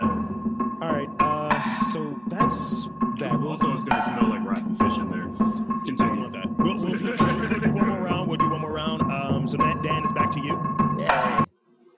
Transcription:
0.00 taiko loud
0.00 taiko low-mid medium
0.30 taiko high medium
0.45 taiko high medium
0.60 taiko high medium
0.60 high woodblock soft
0.89 taiko low-mid loud
0.89 taiko high medium
0.89 high woodblock soft
1.19 taiko low-mid medium
1.19 taiko high medium
1.19 high woodblock medium
1.51 taiko rim medium
1.51 taiko high soft
1.66 taiko high medium
1.80 taiko high medium
1.80 high woodblock soft
2.12 taiko high medium
2.26 taiko high medium
2.40 taiko loud
2.40 taiko mid loud
2.40 taiko high medium
2.40 high woodblock medium
2.72 taiko high soft
2.86 taiko high medium
3.01 taiko high medium
3.01 high woodblock soft
3.31 taiko mid medium
3.31 taiko high medium
3.31 high woodblock soft
3.60 taiko mid medium
3.60 taiko high medium
3.60 high woodblock medium
3.91 taiko rim medium
3.91 taiko high medium
4.06 taiko high medium
4.20 taiko high medium
4.20 high woodblock soft
4.51 taiko high medium
4.66 taiko high medium
4.80 taiko loud
4.80 taiko low-mid loud
4.80 taiko high medium
4.80 high woodblock soft
5.10 taiko low-mid medium
5.10 taiko high medium
5.25 taiko low-mid medium
5.25 taiko high medium
5.40 taiko low-mid loud
5.40 taiko high medium
5.40 high woodblock soft
5.69 taiko high medium
5.69 high woodblock soft
5.99 taiko low-mid loud
5.99 taiko high medium
5.99 high woodblock soft
6.44 taiko low-mid medium
6.44 taiko high medium
6.59 taiko low-mid loud
6.59 taiko high medium
6.59 high woodblock soft
6.89 taiko high medium
7.04 taiko high medium
7.19 taiko loud
7.19 taiko low-mid loud
7.19 taiko mid loud
7.19 taiko high medium
7.19 high woodblock soft
7.51 taiko high medium
7.65 taiko low-mid loud
7.65 taiko mid loud
7.65 taiko high medium
7.80 taiko high medium
7.80 high woodblock soft
8.10 taiko low-mid medium
8.10 taiko mid loud
8.10 taiko high medium
8.10 high woodblock soft
8.26 taiko high medium
8.39 taiko low-mid medium
8.39 taiko mid loud
8.39 taiko high medium
8.39 high woodblock medium
8.71 taiko medium
8.86 taiko high medium
9.00 taiko low-mid loud
9.00 taiko mid medium
9.00 taiko high medium
9.00 high woodblock soft
9.29 taiko low-mid loud
9.29 taiko mid loud
9.29 taiko high medium
9.44 taiko high medium
9.59 taiko medium
9.59 taiko low-mid medium
9.59 taiko mid medium
9.59 taiko high medium
9.59 high woodblock medium
9.74 taiko low-mid medium
9.74 taiko mid medium
9.90 taiko low-mid medium
9.90 taiko mid medium
9.90 high woodblock soft
10.05 taiko high medium
10.05 high woodblock soft
10.19 taiko low-mid medium
10.19 taiko mid medium
10.19 taiko high medium
10.19 high woodblock medium
10.49 taiko low-mid loud
10.49 taiko mid medium
10.49 high woodblock soft
10.64 taiko high medium
10.64 high woodblock soft
10.79 taiko low-mid medium
10.79 taiko mid medium
10.79 taiko high medium
10.79 high woodblock medium
11.08 taiko rim medium
11.08 high woodblock soft
11.23 taiko high soft
11.23 high woodblock soft
11.38 taiko medium
11.38 taiko low-mid loud
11.38 taiko mid medium
11.38 taiko high medium
11.38 high woodblock medium

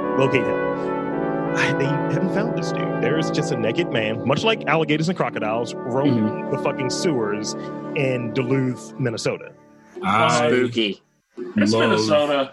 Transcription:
0.00 4.76 D2 soft
0.00 4.80 A2 soft
0.00 1.13 F#3 soft
0.00 0.72 B4 medium
0.05 4.80 C#4 soft
0.74 1.10 A4 medium
1.10 4.80 E3 soft
1.10 1.47 G4 medium
1.47 1.87 B4 medium
1.85 2.14 A4 soft
2.27 3.62 G4 medium
5.27 8.59 D2 soft
5.27 8.59 A2 soft
5.27 8.59 F#3 soft
5.27 8.59 D4 soft

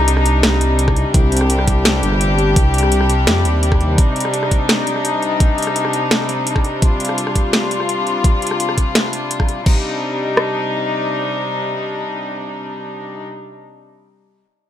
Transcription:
0.00 1.04 C2 loud
0.00 9.62 C3 medium
0.00 9.62 G3 medium
0.00 9.62 D4 medium
0.00 1.13 D#4 medium
0.08 closed hi-hat medium
0.17 cross-stick soft
0.26 closed hi-hat medium
0.43 snare loud
0.43 closed hi-hat medium
0.61 closed hi-hat medium
0.79 closed hi-hat medium
0.88 kick medium
0.88 cross-stick medium
0.96 closed hi-hat soft
1.14 1.31 C2 loud
1.14 3.97 G4 medium
1.14 kick loud
1.14 closed hi-hat medium
1.32 2.02 C2 loud
1.32 closed hi-hat soft
1.37 closed hi-hat medium
1.41 cross-stick soft
1.50 closed hi-hat medium
1.59 cross-stick soft
1.67 kick medium
1.67 closed hi-hat medium
1.85 snare loud
1.85 closed hi-hat medium
2.03 2.55 G1 medium
2.03 closed hi-hat medium
2.12 cross-stick soft
2.21 closed hi-hat medium
2.39 closed hi-hat soft
2.56 3.29 C2 medium
2.56 kick loud
2.56 closed hi-hat medium
2.74 closed hi-hat soft
2.78 closed hi-hat medium
2.83 cross-stick soft
2.92 closed hi-hat medium
3.01 cross-stick soft
3.10 closed hi-hat medium
3.27 3.47 F2 medium
3.27 snare loud
3.27 closed hi-hat medium
3.45 3.79 D#2 medium
3.45 closed hi-hat medium
3.63 closed hi-hat medium
3.72 kick medium
3.72 cross-stick medium
3.81 3.97 D#2 medium
3.81 closed hi-hat soft
3.98 6.81 D#4 medium
3.98 kick loud
3.98 closed hi-hat medium
4.16 closed hi-hat soft
4.20 closed hi-hat medium
4.25 cross-stick soft
4.34 closed hi-hat medium
4.43 cross-stick soft
4.51 kick medium
4.51 closed hi-hat medium
4.69 snare loud
4.69 closed hi-hat medium
4.87 closed hi-hat medium
4.96 cross-stick soft
5.05 closed hi-hat medium
5.23 closed hi-hat soft
5.40 kick loud
5.40 closed hi-hat medium
5.58 closed hi-hat soft
5.62 closed hi-hat medium
5.67 cross-stick soft
5.76 closed hi-hat medium
5.85 cross-stick soft
5.93 closed hi-hat medium
6.11 snare loud
6.11 closed hi-hat medium
6.29 closed hi-hat medium
6.47 closed hi-hat medium
6.56 kick medium
6.56 cross-stick medium
6.64 closed hi-hat soft
6.82 9.65 F4 medium
6.82 kick loud
6.82 closed hi-hat medium
7.00 closed hi-hat soft
7.05 closed hi-hat medium
7.09 cross-stick soft
7.18 closed hi-hat medium
7.27 cross-stick soft
7.35 kick medium
7.35 closed hi-hat medium
7.53 snare loud
7.53 closed hi-hat medium
7.71 closed hi-hat medium
7.80 cross-stick soft
7.89 closed hi-hat medium
8.07 closed hi-hat soft
8.24 kick loud
8.24 closed hi-hat medium
8.42 closed hi-hat soft
8.47 closed hi-hat medium
8.51 cross-stick medium
8.60 closed hi-hat medium
8.69 cross-stick soft
8.78 kick medium
8.78 closed hi-hat medium
8.95 snare loud
8.95 closed hi-hat medium
9.13 closed hi-hat medium
9.31 closed hi-hat medium
9.40 kick medium
9.40 cross-stick medium
9.49 closed hi-hat soft
9.66 13.26 C3 medium
9.66 13.26 G3 medium
9.66 13.26 D4 medium
9.66 13.26 D#4 medium
9.66 kick loud
9.66 crash medium
10.37 cross-stick medium

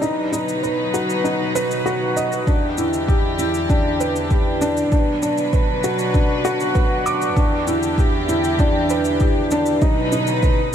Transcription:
0.02 2.45 B2 medium
0.02 2.45 F#3 medium
0.02 0.31 D#4 medium
0.02 2.45 D#4 medium
0.02 2.45 B4 medium
0.02 shaker soft
0.32 0.62 D#4 medium
0.32 shaker medium
0.49 shaker soft
0.63 0.81 B4 medium
0.63 shaker soft
0.94 1.23 F#4 medium
0.94 shaker medium
1.10 shaker soft
1.24 1.42 D#4 medium
1.24 shaker soft
1.55 1.84 B4 medium
1.55 shaker medium
1.71 shaker soft
1.86 2.15 F#4 medium
1.86 shaker soft
2.17 2.46 D#5 medium
2.17 shaker medium
2.32 shaker soft
2.47 4.89 E2 medium
2.47 4.89 E3 medium
2.47 9.78 D4 medium
2.47 2.76 D4 medium
2.47 4.90 G4 medium
2.47 kick loud
2.47 shaker soft
2.78 3.07 E4 medium
2.78 shaker medium
2.93 shaker soft
3.08 3.26 G4 medium
3.08 kick medium
3.08 shaker soft
3.39 3.68 E4 medium
3.39 shaker medium
3.54 shaker soft
3.70 3.99 D4 medium
3.70 kick loud
3.70 shaker soft
4.00 4.29 B4 medium
4.00 shaker medium
4.16 shaker soft
4.31 4.48 G4 medium
4.31 kick medium
4.31 shaker soft
4.61 4.79 D4 medium
4.61 shaker medium
4.77 shaker soft
4.92 7.35 B2 medium
4.92 7.35 F#3 medium
4.92 5.21 D4 medium
4.92 7.35 B4 medium
4.92 kick loud
4.92 shaker soft
5.23 5.52 D4 medium
5.23 shaker medium
5.38 shaker soft
5.53 5.71 B4 medium
5.53 kick medium
5.53 shaker soft
5.84 6.13 F#4 medium
5.84 shaker medium
5.99 shaker soft
6.14 6.32 D4 medium
6.14 kick loud
6.14 shaker soft
6.45 6.74 F#4 loud
6.45 shaker medium
6.60 shaker soft
6.75 6.93 B4 medium
6.75 kick medium
6.75 shaker soft
7.06 7.35 D6 medium
7.06 shaker medium
7.22 shaker soft
7.36 9.79 E2 medium
7.36 9.80 E3 medium
7.36 7.66 D4 medium
7.36 9.79 G4 medium
7.36 kick loud
7.36 shaker soft
7.67 7.96 E4 medium
7.67 shaker medium
7.83 shaker soft
7.98 8.16 G4 medium
7.98 kick medium
7.98 shaker soft
8.29 8.58 E4 medium
8.29 shaker medium
8.44 shaker soft
8.59 8.89 D4 loud
8.59 kick loud
8.59 shaker soft
8.90 9.19 B4 medium
8.90 shaker medium
9.05 shaker soft
9.20 9.38 G4 medium
9.20 kick medium
9.20 shaker soft
9.51 9.69 D4 loud
9.51 shaker medium
9.66 shaker soft
9.81 10.74 B2 medium
9.81 10.74 F#3 medium
9.81 10.74 D#4 medium
9.81 10.11 D#4 medium
9.81 10.74 B4 medium
9.81 kick loud
9.81 shaker soft
10.12 10.42 D#4 medium
10.12 shaker medium
10.27 shaker soft
10.43 10.60 B4 medium
10.43 kick loud
10.43 shaker soft

